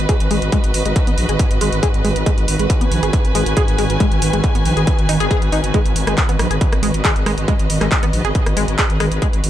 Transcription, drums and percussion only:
0.09 kick loud
0.09 closed hi-hat medium
0.20 closed hi-hat medium
0.31 open hi-hat medium
0.42 closed hi-hat medium
0.52 kick loud
0.52 closed hi-hat medium
0.64 closed hi-hat medium
0.74 open hi-hat loud
0.86 closed hi-hat medium
0.96 kick loud
0.96 closed hi-hat medium
1.07 closed hi-hat medium
1.18 open hi-hat loud
1.29 closed hi-hat medium
1.39 kick loud
1.39 closed hi-hat medium
1.51 closed hi-hat medium
1.61 open hi-hat loud
1.72 closed hi-hat medium
1.83 kick loud
1.83 closed hi-hat medium
1.94 closed hi-hat medium
2.05 open hi-hat loud
2.16 closed hi-hat medium
2.26 kick loud
2.26 closed hi-hat medium
2.38 closed hi-hat medium
2.48 open hi-hat loud
2.59 closed hi-hat medium
2.70 kick loud
2.70 closed hi-hat medium
2.81 closed hi-hat medium
2.92 open hi-hat medium
3.03 closed hi-hat medium
3.13 kick loud
3.13 closed hi-hat medium
3.25 closed hi-hat medium
3.35 open hi-hat loud
3.46 closed hi-hat medium
3.57 kick loud
3.57 closed hi-hat medium
3.68 closed hi-hat medium
3.78 open hi-hat loud
3.90 closed hi-hat medium
4.00 kick loud
4.00 closed hi-hat medium
4.12 closed hi-hat medium
4.22 open hi-hat loud
4.33 closed hi-hat medium
4.44 kick loud
4.44 closed hi-hat medium
4.55 closed hi-hat medium
4.65 open hi-hat medium
4.77 closed hi-hat medium
4.87 kick loud
4.87 closed hi-hat medium
4.99 closed hi-hat soft
5.09 open hi-hat loud
5.20 closed hi-hat medium
5.31 kick loud
5.31 closed hi-hat medium
5.42 closed hi-hat soft
5.52 open hi-hat loud
5.64 closed hi-hat medium
5.74 kick loud
5.74 closed hi-hat medium
5.86 closed hi-hat soft
5.96 open hi-hat loud
6.07 cross-stick loud
6.07 closed hi-hat medium
6.18 kick loud
6.18 clap loud
6.18 closed hi-hat medium
6.29 closed hi-hat medium
6.39 cross-stick loud
6.39 open hi-hat medium
6.51 closed hi-hat medium
6.61 kick loud
6.61 closed hi-hat medium
6.73 cross-stick medium
6.73 closed hi-hat soft
6.83 open hi-hat loud
6.94 closed hi-hat medium
7.05 kick loud
7.05 clap loud
7.05 closed hi-hat medium
7.16 closed hi-hat soft
7.26 cross-stick medium
7.26 open hi-hat loud
7.38 closed hi-hat medium
7.48 kick loud
7.48 closed hi-hat medium
7.59 closed hi-hat soft
7.70 open hi-hat loud
7.81 cross-stick medium
7.81 clap soft
7.81 closed hi-hat medium
7.92 kick loud
7.92 clap loud
7.92 closed hi-hat medium
8.03 closed hi-hat medium
8.13 open hi-hat medium
8.25 closed hi-hat soft
8.35 kick loud
8.35 closed hi-hat medium
8.46 cross-stick medium
8.46 closed hi-hat soft
8.57 open hi-hat loud
8.68 closed hi-hat medium
8.78 kick loud
8.78 clap loud
8.78 closed hi-hat medium
8.90 closed hi-hat medium
9.00 cross-stick medium
9.00 open hi-hat medium
9.12 closed hi-hat soft
9.22 kick loud
9.22 closed hi-hat medium
9.33 closed hi-hat medium
9.44 open hi-hat loud

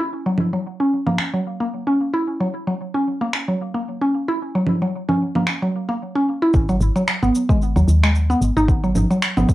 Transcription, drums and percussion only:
0.38 low conga medium
1.07 low conga medium
1.18 finger snap medium
3.33 finger snap medium
4.66 low conga medium
5.09 low conga medium
5.35 low conga medium
5.47 finger snap medium
6.54 kick loud
6.54 cabasa soft
6.69 cabasa soft
6.81 cabasa medium
6.96 cabasa soft
7.08 finger snap medium
7.08 cabasa soft
7.23 cabasa soft
7.35 cabasa medium
7.49 kick loud
7.49 cabasa soft
7.62 cabasa soft
7.77 cabasa soft
7.88 cabasa medium
8.04 finger snap medium
8.04 cabasa soft
8.15 cabasa soft
8.31 cabasa soft
8.42 cabasa medium
8.57 cabasa soft
8.68 kick loud
8.68 cabasa soft
8.84 cabasa soft
8.95 low conga medium
8.95 cabasa medium
9.11 cabasa soft
9.22 finger snap medium
9.22 cabasa soft
9.37 low conga medium
9.37 cabasa soft
9.49 kick loud
9.49 cabasa medium

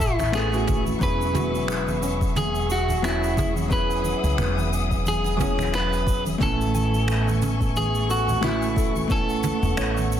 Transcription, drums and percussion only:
0.00 kick medium
0.00 shaker medium
0.19 finger snap soft
0.19 high conga medium
0.19 low conga medium
0.19 shaker soft
0.33 finger snap loud
0.33 shaker medium
0.53 shaker soft
0.67 kick loud
0.67 mid tom medium
0.67 shaker medium
0.86 muted conga soft
0.86 high conga medium
0.86 shaker soft
1.01 kick loud
1.01 shaker medium
1.21 shaker soft
1.35 mid tom medium
1.35 muted conga soft
1.35 high conga medium
1.35 shaker medium
1.55 shaker soft
1.68 finger snap medium
1.68 shaker medium
1.87 high conga medium
1.87 shaker soft
2.03 shaker medium
2.21 kick medium
2.21 muted conga medium
2.21 shaker medium
2.36 mid tom medium
2.36 high conga medium
2.36 shaker medium
2.55 shaker soft
2.70 shaker medium
2.88 high conga medium
2.88 low conga medium
2.88 shaker medium
3.04 finger snap medium
3.04 shaker medium
3.24 shaker soft
3.37 kick loud
3.37 mid tom medium
3.37 shaker medium
3.56 high conga loud
3.56 shaker medium
3.71 kick loud
3.71 shaker medium
3.91 shaker soft
4.04 muted conga soft
4.04 high conga medium
4.04 shaker medium
4.24 shaker medium
4.38 finger snap medium
4.38 mid tom medium
4.38 shaker medium
4.58 high conga medium
4.58 shaker soft
4.73 shaker medium
4.91 kick medium
4.91 muted conga medium
4.91 shaker soft
5.06 high conga medium
5.06 shaker medium
5.24 muted conga medium
5.24 shaker soft
5.39 kick medium
5.39 mid tom medium
5.39 shaker medium
5.58 finger snap soft
5.58 high conga medium
5.58 low conga medium
5.58 shaker soft
5.74 finger snap loud
5.74 shaker medium
5.93 shaker soft
6.07 kick loud
6.07 shaker medium
6.26 muted conga soft
6.26 high conga medium
6.26 shaker medium
6.40 kick loud
6.40 mid tom medium
6.40 shaker medium
6.61 shaker soft
6.74 muted conga soft
6.74 high conga medium
6.74 shaker medium
6.94 shaker soft
7.08 finger snap loud
7.08 shaker medium
7.27 high conga medium
7.27 shaker soft
7.42 mid tom medium
7.42 shaker medium
7.61 kick medium
7.61 muted conga medium
7.61 shaker soft
7.76 high conga medium
7.76 shaker medium
7.95 shaker soft
8.10 shaker medium
8.28 high conga medium
8.28 low conga medium
8.28 shaker medium
8.43 finger snap loud
8.43 mid tom medium
8.43 shaker medium
8.62 shaker soft
8.76 kick loud
8.76 shaker medium
8.96 high conga medium
8.96 shaker medium
9.10 kick loud
9.10 shaker medium
9.29 shaker soft
9.43 mid tom medium
9.43 muted conga soft
9.43 high conga medium
9.43 shaker medium
9.63 shaker soft
9.77 finger snap loud
9.77 shaker medium
9.97 high conga medium
9.97 shaker soft
10.12 shaker medium

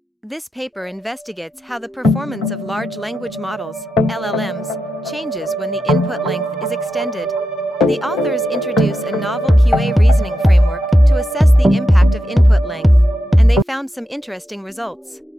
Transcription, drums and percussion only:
9.49 kick loud
9.97 kick loud
10.45 kick loud
10.93 kick loud
11.41 kick loud
11.89 kick loud
12.37 kick loud
12.85 kick loud
13.33 kick loud

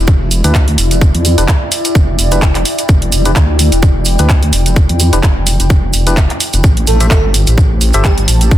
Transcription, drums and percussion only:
0.07 kick loud
0.07 cabasa soft
0.31 open hi-hat loud
0.31 cabasa medium
0.44 closed hi-hat medium
0.44 cabasa soft
0.55 kick loud
0.55 clap loud
0.55 cabasa soft
0.68 closed hi-hat soft
0.78 open hi-hat loud
0.78 cabasa medium
0.91 closed hi-hat medium
0.91 cabasa soft
1.01 kick loud
1.01 cabasa soft
1.15 closed hi-hat medium
1.25 open hi-hat loud
1.25 cabasa medium
1.38 closed hi-hat medium
1.38 cabasa soft
1.48 kick loud
1.48 clap loud
1.48 cabasa soft
1.72 open hi-hat loud
1.72 cabasa medium
1.85 closed hi-hat medium
1.85 cabasa soft
1.95 kick loud
1.95 cabasa soft
2.19 open hi-hat loud
2.19 cabasa medium
2.31 closed hi-hat medium
2.31 cabasa medium
2.42 kick loud
2.42 clap loud
2.42 cabasa soft
2.55 clap soft
2.55 closed hi-hat soft
2.65 open hi-hat loud
2.65 cabasa medium
2.78 closed hi-hat medium
2.78 cabasa soft
2.89 kick loud
2.89 cabasa soft
3.02 closed hi-hat soft
3.12 open hi-hat loud
3.12 cabasa medium
3.25 closed hi-hat medium
3.25 cabasa soft
3.36 kick loud
3.36 clap loud
3.36 cabasa soft
3.59 open hi-hat loud
3.59 cabasa loud
3.72 closed hi-hat medium
3.72 cabasa medium
3.82 kick loud
3.82 cabasa soft
4.05 open hi-hat loud
4.05 cabasa medium
4.19 closed hi-hat medium
4.19 cabasa medium
4.29 kick loud
4.29 clap loud
4.29 cabasa soft
4.43 closed hi-hat soft
4.53 open hi-hat loud
4.53 cabasa medium
4.66 closed hi-hat medium
4.66 cabasa soft
4.76 kick loud
4.76 cabasa soft
4.89 closed hi-hat soft
5.00 open hi-hat loud
5.00 cabasa medium
5.13 closed hi-hat medium
5.13 cabasa soft
5.23 kick loud
5.23 clap loud
5.23 cabasa soft
5.47 open hi-hat loud
5.47 cabasa medium
5.60 closed hi-hat medium
5.60 cabasa medium
5.70 kick loud
5.70 cabasa soft
5.93 open hi-hat loud
5.93 cabasa medium
6.07 closed hi-hat medium
6.07 cabasa soft
6.17 kick loud
6.17 clap loud
6.17 cabasa soft
6.30 clap soft
6.30 closed hi-hat soft
6.40 open hi-hat loud
6.40 cabasa medium
6.53 closed hi-hat medium
6.53 cabasa soft
6.63 kick loud
6.63 cabasa soft
6.77 closed hi-hat soft
6.87 open hi-hat loud
6.87 cabasa medium
7.00 closed hi-hat medium
7.00 cabasa soft
7.11 kick loud
7.11 clap loud
7.11 cabasa soft
7.34 open hi-hat loud
7.34 cabasa medium
7.47 closed hi-hat medium
7.47 cabasa soft
7.58 kick loud
7.58 cabasa soft
7.81 open hi-hat medium
7.81 cabasa medium
7.93 closed hi-hat medium
7.93 cabasa soft
8.04 kick loud
8.04 clap loud
8.04 cabasa soft
8.18 closed hi-hat soft
8.28 open hi-hat loud
8.28 cabasa medium
8.41 closed hi-hat medium
8.41 cabasa soft
8.51 kick loud
8.51 cabasa soft

